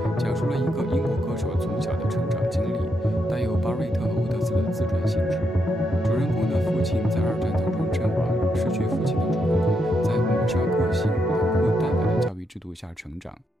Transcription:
Already playing: E3 A3 G#4 B4
0.05 A2
0.17 B2
0.29 B2
0.42 B2
0.54 C#3
0.67 E3
0.79 F#3
0.92 F#2
1.05 C#3
1.17 F#2 E3 A3 F#4 C#5
1.29 E3
1.42 F#2
1.54 F#2
1.67 F#3
1.79 E3
1.92 F#2
2.04 A2
2.17 B2
2.29 B2
2.42 B2
2.54 F#2
2.67 F#3
2.80 F#2
2.92 F#2
3.04 A2
3.17 F#2
3.29 E3
3.42 F#2
3.55 F#2
3.67 F#3
3.80 E3
3.92 F#2
4.05 A2
4.17 B2
4.30 B2
4.42 B2
4.55 F#2
4.67 F#3
4.80 F#2
4.92 F#2
5.05 A2
5.17 F#2
5.30 E3
5.42 F#2
5.55 F#2
5.67 F#3
5.80 E3
5.92 F#2
6.05 A2
6.17 B2
6.30 B2
6.42 B2
6.55 F#2
6.67 F#3
6.80 F#2
6.92 F#2
7.05 A2
7.17 F#2
7.30 E3
7.42 F#2
7.55 F#2
7.67 F#3
7.80 E3
7.92 F#2
8.04 A2
8.17 B2
8.29 B2
8.42 F#2
8.55 F#2
8.67 F#3
8.79 A2
8.92 C#4
9.04 C#3
9.17 F#2 B4
9.29 E3
9.42 F#2 A4
9.54 F#2
9.67 A2
9.79 E3
9.92 F#2 B4
10.04 A2
10.17 B2 C#5
10.29 B2
10.42 B2
10.54 F#2
10.67 F#3 A4
10.79 F#2
10.92 F#2
11.04 A2
11.17 F#2 A4
11.30 E3
11.42 F#2
11.55 F#2
11.67 A2
11.80 E3
11.92 F#2 C#5
12.05 A2
12.17 B2 B4

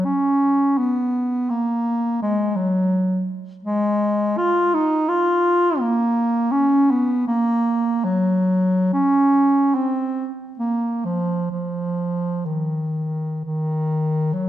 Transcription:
0.05 C#4
0.78 B3
1.50 A#3
2.22 G#3
2.56 F#3
3.63 G#3
4.37 F4
4.74 D#4
5.09 F4
5.79 A#3
6.51 C#4
6.91 B3
7.28 A#3
8.05 F#3
8.93 C#4
9.75 C4
10.59 A#3
11.05 F3
11.51 F3
12.46 D#3
13.45 D#3
14.33 F#3

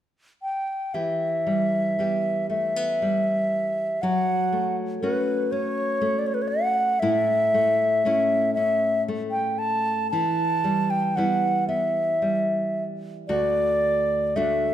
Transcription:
0.42 G5
0.94 E3 G4 E5
1.47 G3
1.99 G3 B3 G4
2.50 A3 E5
2.76 B3
3.02 G3
4.02 F#3 F#4 F#5
4.52 A3
5.01 A3 C#4 F#4 B4
5.52 C#4 C#5
6.01 A3
6.19 D5
6.26 C#5
6.34 B4
6.42 C#5
6.48 F#5
7.00 A2 E4 E5
7.54 A3
8.05 A3 C#4 E4
8.54 C#4 E5
9.08 A3
9.31 G5
9.58 A5
10.11 E3 E4 A5
10.64 G3
10.90 G5
11.16 G3 B3 E4 F#5
11.68 B3 E5
12.22 G3
13.28 D2 F#4 D5
14.36 A3 D4 F#4 E5

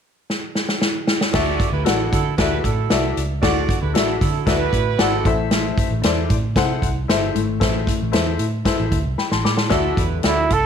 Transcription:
0.30 snare
0.55 snare
0.69 snare
0.82 snare
1.07 snare
1.21 snare
1.33 D2 D3 F#4 A4 D5 E5, kick, snare, crash
1.60 kick, closed hi-hat
1.72 D2 E4 G4 B4
1.85 A1 E4 F#4 A4 D5 F#5, snare, closed hi-hat
2.11 D3 E4 F#4 A4, kick, closed hi-hat
2.37 D2 E4 F#4 G4 A4 B4 D5 E5, kick, snare, closed hi-hat
2.64 A2 E4 F#4 A4, kick, closed hi-hat
2.90 C2 F#4 A4 D5 E5, snare, closed hi-hat
3.17 C#2, closed hi-hat
3.42 D2 D3 F#4 A4 D5 F#5, kick, snare, closed hi-hat
3.69 kick, closed hi-hat
3.81 D2 E4 G4 B4
3.94 A1 E4 F#4 A4 D5 E5, snare, closed hi-hat
4.21 D3 E4 F#4 A4, kick, closed hi-hat
4.46 D2 E4 F#4 A4 B4 D5 E5, kick, snare, closed hi-hat
4.73 A2, kick, closed hi-hat
4.99 G#1 C4 E4 F#4 A4 D5 F#5, snare, closed hi-hat
5.25 A1 A2 E4 A4 C5 E5, kick, closed hi-hat
5.51 snare, closed hi-hat
5.78 kick, closed hi-hat
5.91 A1
6.03 E2 E4 A4 C5 D5, snare, closed hi-hat
6.30 A2, kick, closed hi-hat
6.56 C3 E4 A4 C5 F#5, kick, snare, closed hi-hat
6.82 C2, kick, closed hi-hat
7.08 G1 E4 A4 C5 E5, snare, closed hi-hat
7.35 G#1 A2, closed hi-hat
7.60 A1 E4 A4 C5 E5, kick, snare, closed hi-hat
7.87 kick, closed hi-hat
8.02 A1
8.12 E2 E4 A4 C5 E5, snare, closed hi-hat
8.39 A2, closed hi-hat
8.65 E4 A4 C5 E5, kick, snare, closed hi-hat
8.80 A1
8.92 D2, kick, closed hi-hat
9.05 C2
9.18 G5 B5, snare
9.32 A1 A5 C6, snare
9.45 A2 B5 D6, snare
9.57 A5 C6, snare
9.70 D2 D3 E4 F#4 A4 D5 E5, kick, snare, closed hi-hat
9.97 E2 E4 G4 B4, kick, closed hi-hat
10.23 D2 F#4 A4 D5 E5, snare, closed hi-hat
10.27 E4
10.49 C2 E4 F#4 A4, kick, closed hi-hat
10.53 A4

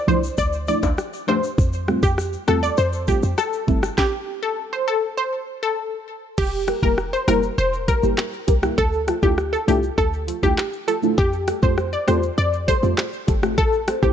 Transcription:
0.07 C2 F3 A3 D4 E4 C5, shaker
0.23 shaker
0.38 D2 D5, kick, shaker
0.53 shaker
0.67 F3 A3 D4 E4 D5, shaker
0.83 D2, kick, high timbale, shaker
0.98 cross-stick, shaker
1.13 shaker
1.27 F3 A3 D4 G4 C5, high timbale, shaker
1.43 shaker
1.58 F2, kick, shaker
1.73 shaker
1.87 G3 A3 C4 F4, cross-stick, shaker
2.03 F2 G4, kick, shaker
2.18 cross-stick, shaker
2.33 shaker
2.47 E2 G3 A3 C4 F4 A4, cross-stick, shaker
2.63 D5, shaker
2.77 F2 C5, shaker
2.93 shaker
3.07 G3 A3 C4 F4 G4, kick, shaker
3.23 F2, shaker
3.38 A4, cross-stick, shaker
3.53 shaker
3.67 G1 G3 A3 C4 E4, kick, shaker
3.83 cross-stick, shaker
3.98 G4, kick, snare
4.43 A4
4.73 C5
4.88 A4
5.17 C5
5.63 A4
6.38 E1 G4, kick, crash, shaker
6.53 shaker
6.67 G4 A#4, cross-stick, closed hi-hat, shaker
6.82 E1 G3 A#3 E4 G4 A#4, kick, shaker
6.98 cross-stick, shaker
7.13 C5, shaker
7.27 F1 G3 A#3 E4 G4 A#4, cross-stick, closed hi-hat, shaker
7.43 shaker
7.58 E1 C5, shaker
7.73 shaker
7.87 G4 A#4, kick, closed hi-hat, shaker
8.02 G1 G3 A#3 E4 G4 A#4, shaker
8.18 cross-stick, clap, shaker
8.33 shaker
8.47 C2 G4 A#4, kick, closed hi-hat, shaker
8.62 G3 A#3 E4 G4 A#4, cross-stick, shaker
8.78 D2 A4, kick, shaker
8.93 shaker
9.07 F4 A4, cross-stick, closed hi-hat, shaker
9.22 D2 A3 D4 E4 F4 G4 A4, kick, shaker
9.38 cross-stick, shaker
9.53 A4, shaker
9.67 C2 A3 D4 E4 F4 G4 A4, closed hi-hat, shaker
9.83 shaker
9.98 D2 A4, kick, shaker
10.13 shaker
10.27 F4 A4, closed hi-hat, shaker
10.42 D2 A3 D4 E4 F4 G4, kick, shaker
10.58 cross-stick, clap, shaker
10.73 shaker
10.87 F4 A4, closed hi-hat, shaker
11.02 A3 D4 E4 F4 A4, shaker
11.18 F2 G4, kick, shaker
11.33 shaker
11.47 G4 A4, cross-stick, closed hi-hat, shaker
11.62 F2 A3 C4 F4 G4 A4 C5, kick, shaker
11.78 cross-stick, shaker
11.93 D5, shaker
12.07 E2 A3 C4 F4 G4 A4 C5, cross-stick, closed hi-hat, shaker
12.23 shaker
12.38 F2 D5, shaker
12.53 shaker
12.67 G4 A4 C5, kick, closed hi-hat, shaker
12.82 F2 A3 C4 F4 G4 A4, shaker
12.98 cross-stick, clap, shaker
13.13 shaker
13.27 G1 G4 A4, kick, closed hi-hat, shaker
13.42 A3 C4 F4 G4 A4, cross-stick, shaker
13.58 A1 A4, kick, shaker
13.73 shaker
13.87 A4 C5, cross-stick, closed hi-hat, shaker
14.02 A1 A3 C4 E4 G4 A4 C5, kick, shaker

